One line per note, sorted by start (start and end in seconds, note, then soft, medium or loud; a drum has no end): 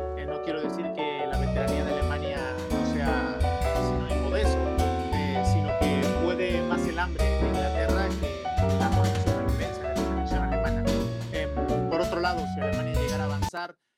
0.00 0.25 D2 medium
0.00 0.29 F#4 medium
0.00 0.29 A4 medium
0.00 0.30 C#5 medium
0.28 0.48 F#4 medium
0.28 0.48 A4 medium
0.28 0.46 D5 medium
0.48 0.94 F#4 medium
0.48 0.95 A4 medium
0.48 0.85 D5 medium
0.63 0.83 F#3 medium
0.63 0.83 A3 medium
0.63 0.83 C#4 medium
0.63 0.83 E4 medium
0.83 0.88 E5 medium
0.98 1.30 F#4 soft
0.98 1.19 A4 soft
0.98 1.19 D5 medium
0.98 1.19 A5 medium
1.19 1.56 A4 medium
1.19 1.65 D5 medium
1.19 1.43 F#5 medium
1.32 1.66 B1 medium
1.32 kick soft
1.32 ride medium
1.46 1.55 D#5 medium
1.54 1.89 A4 medium
1.54 2.00 C#5 medium
1.54 1.88 E5 medium
1.54 kick soft
1.67 1.87 D2 medium
1.67 1.87 F#3 medium
1.67 1.87 A3 medium
1.67 1.87 C#4 medium
1.67 1.88 D4 medium
1.67 kick soft
1.67 hi-hat pedal medium
1.67 ride medium
1.89 2.34 F#4 medium
1.89 2.34 A4 medium
1.89 2.25 D5 loud
1.89 muted upright bass stroke soft
1.89 ride soft
2.01 2.35 E2 medium
2.01 kick soft
2.01 ride medium
2.24 2.36 C#5 medium
2.36 2.69 F2 medium
2.36 2.70 D#4 medium
2.36 2.69 B4 medium
2.36 kick soft
2.36 ride medium
2.58 snare soft
2.70 3.04 D#2 medium
2.70 2.90 A3 medium
2.70 2.91 B3 medium
2.70 2.90 C4 medium
2.70 2.91 D#4 medium
2.70 kick soft
2.70 hi-hat pedal medium
2.70 ride medium
2.92 ride soft
3.05 3.38 C2 medium
3.05 3.25 A3 medium
3.05 3.25 B3 medium
3.05 3.25 C4 medium
3.05 3.25 D#4 medium
3.05 3.38 A4 medium
3.05 3.38 B4 medium
3.05 3.42 D#5 medium
3.05 kick soft
3.05 ride medium
3.39 3.60 E2 medium
3.39 3.64 B4 medium
3.39 3.64 F#5 medium
3.39 kick soft
3.39 ride medium
3.44 3.94 D5 medium
3.61 3.95 E5 loud
3.61 muted upright bass stroke soft
3.61 kick medium
3.61 crash medium
3.65 4.07 G4 medium
3.65 4.08 B4 medium
3.74 4.08 B1 medium
3.74 3.94 G3 medium
3.74 3.94 B3 medium
3.74 3.94 D4 medium
3.74 3.94 F#4 medium
3.74 hi-hat pedal medium
3.96 kick medium
4.09 4.42 C#2 medium
4.09 4.29 G3 soft
4.09 4.29 B3 soft
4.09 4.29 D4 soft
4.09 4.29 F#4 medium
4.09 4.30 D5 medium
4.09 kick soft
4.09 ride medium
4.32 4.43 C#5 medium
4.43 4.76 D2 medium
4.43 5.39 A3 medium
4.43 5.39 C4 medium
4.43 5.39 E4 medium
4.43 5.40 F#4 medium
4.43 4.64 C5 medium
4.43 kick soft
4.43 ride medium
4.65 4.78 D5 medium
4.77 5.11 E2 medium
4.77 5.31 A4 medium
4.77 5.31 C5 medium
4.77 5.10 F#5 loud
4.77 kick soft
4.77 hi-hat pedal medium
4.77 ride medium
4.99 ride soft
5.12 5.45 F#2 medium
5.12 5.32 A5 loud
5.12 kick soft
5.12 ride medium
5.35 5.69 B4 medium
5.35 5.79 D5 medium
5.35 5.66 F#5 loud
5.46 5.66 G2 medium
5.46 kick soft
5.46 ride medium
5.68 6.03 B4 medium
5.68 6.04 E5 loud
5.68 muted upright bass stroke soft
5.81 6.14 F#2 medium
5.81 6.00 A3 medium
5.81 6.00 B3 medium
5.81 6.01 D4 medium
5.81 6.00 F#4 medium
5.81 kick soft
5.81 hi-hat pedal medium
5.81 ride medium
6.02 6.15 F#4 medium
6.02 6.48 B4 medium
6.02 6.38 D5 medium
6.02 snare medium
6.02 ride medium
6.15 6.49 E2 medium
6.15 6.35 A3 medium
6.15 6.35 B3 medium
6.15 6.35 D4 medium
6.15 6.35 F#4 medium
6.40 6.51 C#5 medium
6.49 6.83 D#2 medium
6.49 6.83 C5 medium
6.49 kick soft
6.49 ride medium
6.54 6.71 F4 medium
6.54 7.05 G4 medium
6.71 6.83 G3 medium
6.71 6.84 C4 medium
6.71 6.83 C#4 medium
6.71 6.84 F4 medium
6.83 7.18 C#2 medium
6.83 kick soft
6.83 ride medium
7.18 7.52 C2 medium
7.18 7.52 G4 medium
7.18 7.52 A#4 medium
7.18 7.51 D#5 medium
7.18 kick soft
7.18 snare soft
7.18 hi-hat pedal medium
7.18 ride medium
7.40 7.52 F#3 medium
7.40 7.53 A3 medium
7.40 7.53 C#4 medium
7.40 7.53 E4 medium
7.40 kick medium
7.53 7.87 D2 medium
7.53 7.77 A4 medium
7.53 7.77 C#5 medium
7.53 7.74 F#5 medium
7.53 kick soft
7.53 ride medium
7.75 8.21 A4 medium
7.75 8.21 C#5 medium
7.75 8.07 E5 medium
7.88 8.22 C#2 medium
7.88 8.08 F#3 medium
7.88 8.08 A3 medium
7.88 8.08 C#4 medium
7.88 8.08 E4 medium
7.88 kick soft
7.88 hi-hat pedal medium
7.88 ride medium
8.10 snare medium
8.22 8.56 E2 medium
8.22 8.45 D5 medium
8.22 kick soft
8.22 ride medium
8.45 8.58 F#5 loud
8.57 8.91 F#2 medium
8.57 8.80 E5 medium
8.57 snare soft
8.62 9.12 G4 medium
8.62 8.94 A#4 medium
8.69 snare medium
8.80 8.91 G3 medium
8.80 8.92 A#3 medium
8.80 8.91 C#4 medium
8.80 8.92 E4 medium
8.80 8.91 G5 medium
8.80 snare medium
8.92 9.26 G2 medium
8.92 9.26 A#4 medium
8.92 9.45 F#5 medium
8.92 snare medium
8.96 9.26 C#5 medium
9.04 snare medium
9.15 floor tom medium
9.26 9.60 A2 medium
9.26 9.46 G3 medium
9.26 9.46 B3 medium
9.26 9.46 C#4 medium
9.26 9.46 E4 medium
9.26 9.59 C#5 medium
9.26 snare medium
9.26 hi-hat pedal medium
9.31 9.61 G4 medium
9.48 kick medium
9.48 crash medium
9.61 9.95 D2 medium
9.61 10.15 F#4 medium
9.61 9.84 D5 medium
9.61 brush sweep soft
9.61 snare soft
9.84 10.19 E5 medium
9.95 10.29 C#2 medium
9.95 10.16 F#3 medium
9.95 10.16 A3 medium
9.95 10.16 C#4 medium
9.95 10.16 E4 medium
9.95 kick soft
9.95 snare medium
9.95 hi-hat pedal medium
10.17 10.53 F#5 medium
10.30 10.64 A1 medium
10.30 10.50 F#3 medium
10.30 10.50 A3 medium
10.30 10.50 C#4 medium
10.30 10.51 F#4 medium
10.30 kick soft
10.30 snare soft
10.52 10.97 A#4 medium
10.52 10.88 E5 loud
10.65 10.99 F#1 medium
10.65 brush sweep soft
10.65 kick soft
10.65 snare soft
10.85 10.99 G3 medium
10.85 10.99 A#3 medium
10.85 10.99 C#4 medium
10.85 10.99 E4 medium
10.85 11.18 C#5 medium
10.85 snare medium
10.85 ride medium
11.00 11.33 A#1 medium
11.00 hi-hat pedal medium
11.21 snare soft
11.34 11.68 C#2 medium
11.34 11.55 C#5 medium
11.34 kick soft
11.34 snare soft
11.56 11.68 A3 medium
11.56 11.68 C#4 medium
11.56 11.68 D4 medium
11.56 11.68 F#4 medium
11.56 11.62 C#5 medium
11.68 11.89 B1 medium
11.68 11.89 A3 medium
11.68 11.89 C#4 medium
11.68 11.89 D4 medium
11.68 11.89 F#4 medium
11.68 12.23 A4 medium
11.68 11.75 D5 medium
11.68 brush sweep soft
11.68 kick soft
11.68 snare soft
11.91 12.24 E5 loud
11.91 muted upright bass stroke soft
12.03 12.37 D2 medium
12.03 kick soft
12.03 snare medium
12.03 hi-hat pedal soft
12.25 12.61 F#5 medium
12.25 snare soft
12.37 12.71 F#2 medium
12.37 kick soft
12.37 snare soft
12.61 13.06 A4 medium
12.61 12.96 D#5 loud
12.72 13.06 B2 medium
12.72 brush sweep soft
12.72 kick soft
12.72 snare soft
12.94 13.28 B4 medium
12.94 kick medium
12.94 crash medium
13.07 13.41 G2 medium
13.07 hi-hat pedal medium
13.29 snare soft
13.42 13.49 F#2 medium
13.42 13.47 A5 loud
13.42 kick soft
13.42 snare medium
13.42 hi-hat pedal medium